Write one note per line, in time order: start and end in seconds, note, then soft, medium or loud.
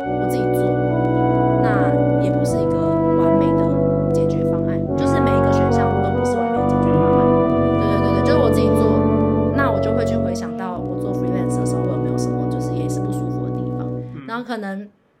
0.00 2.48 F#5 medium
0.06 2.51 B1 medium
0.06 0.92 D4 medium
0.06 0.92 F#4 medium
0.06 4.72 B4 medium
0.91 1.33 D4 medium
0.91 1.74 E4 medium
1.32 2.50 C#4 medium
1.72 2.49 D4 medium
2.49 4.87 G1 medium
2.49 3.30 B3 medium
2.49 3.70 E4 medium
2.49 4.57 E5 medium
3.28 3.70 C#4 medium
3.68 4.09 B3 medium
3.68 4.10 C#4 medium
4.08 4.48 B3 medium
4.08 4.88 E4 medium
4.87 6.24 F#1 medium
4.87 5.72 C#4 loud
4.87 6.24 F#4 medium
4.87 6.52 A#4 medium
4.87 6.58 F#5 medium
5.70 5.94 A#3 loud
5.92 6.12 G3 medium
6.13 6.35 B3 loud
6.34 6.57 A#3 medium
6.55 7.41 G1 medium
6.55 7.45 B3 loud
6.55 8.45 E4 medium
6.55 9.53 B4 medium
6.55 9.52 D5 medium
7.45 10.25 F#1 medium
7.45 8.46 B3 medium
8.44 9.55 A3 loud
8.44 9.55 D4 medium
9.53 10.76 A#3 medium
9.53 10.14 C#4 medium
9.53 10.28 C#5 medium
9.53 10.28 E5 medium
10.76 13.99 B1 medium
10.76 13.99 B3 medium
10.76 13.98 D4 medium
10.76 13.99 D4 soft
10.76 13.99 F#4 medium